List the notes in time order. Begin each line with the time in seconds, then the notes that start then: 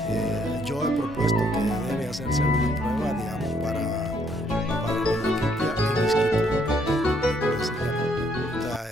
Already playing: E3 G#3 E4 G#4 E5 G#5
0.07 G#1 G#2
0.16 B3
0.25 E4
0.35 B4
0.44 E3 B3 E4 E5
0.53 E5
0.61 B3 B5
0.70 B4
0.79 E3 B3 D4 E4 E5 D6
0.88 B3
0.98 G#3 C#4 C#6
1.06 B3
1.16 A1 A2 B3 B5
1.25 A3
1.34 A3 E4 A5
1.43 C#5
1.51 E3 G#3 C#4 E4 A4 E5 G#5
1.61 E5
1.70 F#3 F#5 C#6
1.80 A4
1.88 E3 C#4 E4 C#5 E5
1.98 E4
2.07 A3
2.16 E3
2.25 D2 D3 B3 B5
2.35 F#3
2.44 F#4
2.53 D5
2.61 F#3 D4 F#4 B4
2.71 F#5
2.79 A3 A5 D6
2.88 F#4
2.98 F#3 G#3 D4 F#4 B4 D5 G#5
3.07 F#4
3.17 F#3 F#5
3.27 D4
3.31 F#5
3.36 E1 E2 E3 E5
3.45 E4
3.54 C#5
3.64 A4
3.73 A3 C#4 E4 A4 E5
3.83 C#6
3.92 A5
4.02 E5
4.12 E1 E2 E3 G#3 B3 E4 G#4
4.21 E4
4.30 A2 B4
4.35 A3
4.39 E4 G#4
4.44 A4
4.49 A1 A2 C#4 C#5 E5 C#6
4.68 A1 A2 D4 C#5 D5 E5 D6
4.86 A1 A2 A3 E4 C#5 E5 E6
5.04 A1 A2 A4 C#5 E5 A5 A6
5.22 A1 A2 A3 E4 F#4 A4 C#5 E5 F#5 F#6
5.40 A1 A2 E4 C#5 E5 E6
5.45 A3
5.50 F#4
5.55 A4
5.59 A1 A2 F#4 C#5 F#5 F#6
5.76 A1 A2 G#4 C#5 F#5 G#5 G#6
5.95 A1 A2 A3 F#4 A4 C#5 F#5 A5 A6
6.14 A1 A2 C#5 F#5
6.31 A1 A2 A3 F#4 C#5 E5 F#5
6.50 A1 A2 D3 C#5 F#5
6.55 B3
6.59 F#4
6.64 A4
6.68 D2 D4 B4 D5 F#5 D6
6.86 D2 E4 B4 E5 F#5 E6
7.04 D2 B3 F#4 A4 B4 F#5 F#6
7.22 D2 D3 B4 F#5 B5 B6
7.27 B3
7.31 F#4
7.36 B4
7.41 D2 B3 F#4 G#4 B4 F#5 G#5 G#6
7.59 D2 E3 F#4 B4 F#5 F#6
7.64 B3
7.69 E4
7.74 B4 G#6
7.78 E1 E2 G#4 B4 E5 G#5
7.97 E1 E2 B4 E5
8.15 E1 E2 B3 E4 G#4
8.34 E1 E2 F#4 A4 F#5 F#6
8.53 E1 E2 B3 E4 B4 E5 E6
8.72 E1 E2 D4 D5 E5 D6